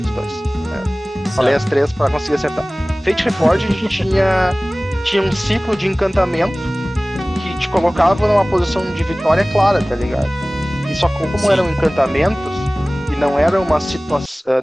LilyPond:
<<
  \new Staff \with { instrumentName = "Trumpet" } { \time 5/4 \key gis \minor \tempo 4 = 147 gis'4. ais'8 gis'4 fis'4. r8 | gis'8 fis'4 dis'8 dis'8 e'8 fis'8 ais'4 r8 | gis'4. b'8 ais'4 gis'4. r8 | b'8 b'8 ais'4 gis'8 fis'2 r8 |
b'4 ais'4 b'8 dis''2 r8 | b'4. dis''8 cis''8 b'4. dis''8 cis''8 | fis'4. ais'8 gis'8 fis'2 r8 | }
  \new Staff \with { instrumentName = "Tine electric piano" } { \time 5/4 \key gis \minor r1 r4 | r1 r4 | r1 r4 | r8 <dis fis b dis'>4~ <dis fis b dis'>16 r8. <dis fis b cis'>4 r8 <dis fis b dis'>16 r16 <dis fis b dis'>8 |
r16 <dis gis b dis'>8. r16 <dis gis b dis'>8. r16 <dis gis b dis'>16 r16 <dis gis b dis'>16 <dis gis b dis'>16 r16 <dis gis b cis'>8. r16 <dis gis b dis'>8 | r8 <eis gis b dis'>4~ <eis gis b dis'>16 r8. <eis gis b dis'>4 r8 <eis gis b eis'>16 r16 <eis gis b dis'>8 | r16 <fis ais cis' fis'>8. r16 <fis ais cis' gis'>8. r16 <fis ais cis' fis'>16 r16 <fis ais cis' dis'>16 <fis ais cis' fis'>16 r16 <fis ais cis' gis'>8. r16 <fis ais cis' fis'>8 | }
  \new Staff \with { instrumentName = "Upright bass" } { \clef bass \time 5/4 \key gis \minor gis,8. dis,16 r16 dis,8 fis8 r8 fis,16 gis,16 gis,8 gis,4 gis,16 | dis,8. dis,8 dis8 dis,4 fis,8. dis,8 fis,8 fis,16 ais,,16 | gis,,8. dis,16 r16 dis,8 fis,8 r8 fis,,16 gis,,16 gis,,16 dis,8 cis,8 b,,8 | b,,8. b,,8 b,8 b,,4 dis,8. b,,8 dis,8 dis,16 ais,,16 |
gis,,8. dis,16 r16 dis,8 fis,8 r8 fis,,16 gis,,16 gis,,8 gis,,4 c,16 | cis,8. cis,8 cis8 cis,4 eis,8. cis,8 eis,8 eis,16 cis,16 | fis,8. cis,16 r16 cis,8 dis8 r8 dis,16 fis,16 fis,16 e,8 dis,8 cis,8 | }
  \new DrumStaff \with { instrumentName = "Drums" } \drummode { \time 5/4 <bd cymr>8 cymr8 <bd cymr>8 <cymr sn>8 <bd cymr>8 <cymr sn>8 <cymr sn>8 cymr8 <cymr sn>8 <bd cymr>8 | <bd cymr>8 cymr8 cymr8 cymr8 <bd cymr sn>8 cymr8 <cymr sn>8 cymr8 <cymr sn>8 cymr8 | <bd cymr>8 <cymr sn>8 <bd cymr>8 cymr8 <bd cymr>8 cymr8 <cymr sn>8 <cymr sn>8 <cymr sn>8 <bd cymr>8 | <bd cymr>8 cymr8 cymr8 cymr8 <bd cymr sn>8 cymr8 <cymr sn>8 cymr8 <cymr sn>8 cymr8 |
<bd cymr>8 cymr8 <bd cymr>8 cymr8 <bd cymr>8 cymr8 <cymr sn>8 cymr8 <cymr sn>8 <bd cymr>8 | <bd cymr>8 cymr8 <cymr sn>8 cymr8 <bd cymr>8 cymr8 <cymr sn>8 cymr8 <cymr sn>8 cymr8 | <bd cymr>8 cymr8 <bd cymr>8 <cymr sn>8 <bd cymr>8 cymr8 <cymr sn>8 cymr8 cymr8 cymr8 | }
>>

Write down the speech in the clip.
dos dois. Falei as três para conseguir acertar. Fate Reforged tinha, tinha um ciclo de encantamento que te colocava numa posição de vitória clara, tá ligado? E só como Sim. eram encantamentos e não era uma situação,